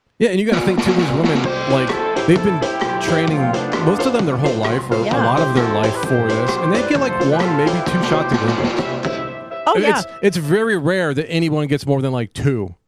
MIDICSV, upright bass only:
0, 0, Header, 1, 2, 480
1, 0, Start_track
1, 0, Key_signature, 0, "major"
1, 0, Tempo, 459770
1, 1501, Time_signature, 4, 2, 24, 8
1, 12127, End_track
2, 0, Start_track
2, 0, Title_t, "Upright bass"
2, 0, Program_c, 0, 32
2, 1503, Note_on_c, 0, 36, 106
2, 1911, Note_off_c, 0, 36, 0
2, 1980, Note_on_c, 0, 40, 91
2, 2212, Note_off_c, 0, 40, 0
2, 2249, Note_on_c, 0, 33, 88
2, 2428, Note_off_c, 0, 33, 0
2, 2460, Note_on_c, 0, 31, 87
2, 2868, Note_off_c, 0, 31, 0
2, 2942, Note_on_c, 0, 35, 95
2, 3172, Note_off_c, 0, 35, 0
2, 3211, Note_on_c, 0, 31, 89
2, 3388, Note_off_c, 0, 31, 0
2, 3419, Note_on_c, 0, 29, 109
2, 3827, Note_off_c, 0, 29, 0
2, 3905, Note_on_c, 0, 31, 93
2, 4133, Note_off_c, 0, 31, 0
2, 4177, Note_on_c, 0, 33, 91
2, 4351, Note_off_c, 0, 33, 0
2, 4378, Note_on_c, 0, 35, 94
2, 4786, Note_off_c, 0, 35, 0
2, 4860, Note_on_c, 0, 36, 91
2, 5266, Note_off_c, 0, 36, 0
2, 5336, Note_on_c, 0, 36, 108
2, 5743, Note_off_c, 0, 36, 0
2, 5815, Note_on_c, 0, 40, 89
2, 6046, Note_off_c, 0, 40, 0
2, 6088, Note_on_c, 0, 33, 91
2, 6264, Note_off_c, 0, 33, 0
2, 6293, Note_on_c, 0, 31, 91
2, 6701, Note_off_c, 0, 31, 0
2, 6769, Note_on_c, 0, 35, 88
2, 7002, Note_off_c, 0, 35, 0
2, 7040, Note_on_c, 0, 31, 89
2, 7219, Note_off_c, 0, 31, 0
2, 7251, Note_on_c, 0, 29, 106
2, 7659, Note_off_c, 0, 29, 0
2, 7727, Note_on_c, 0, 33, 90
2, 7960, Note_off_c, 0, 33, 0
2, 7997, Note_on_c, 0, 35, 78
2, 8177, Note_off_c, 0, 35, 0
2, 8208, Note_on_c, 0, 36, 94
2, 8618, Note_off_c, 0, 36, 0
2, 8692, Note_on_c, 0, 38, 107
2, 8923, Note_off_c, 0, 38, 0
2, 8958, Note_on_c, 0, 35, 81
2, 9137, Note_off_c, 0, 35, 0
2, 9171, Note_on_c, 0, 36, 100
2, 9323, Note_off_c, 0, 36, 0
2, 9441, Note_on_c, 0, 36, 96
2, 9636, Note_off_c, 0, 36, 0
2, 12127, End_track
0, 0, End_of_file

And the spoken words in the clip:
Yeah, and you got to think too. These women, like, they've been training most of them their whole life, or Yeah. a lot of their life for this, and they get like one, maybe two shots at the Olympics. Oh yeah, It's it's very rare that anyone gets more than like two.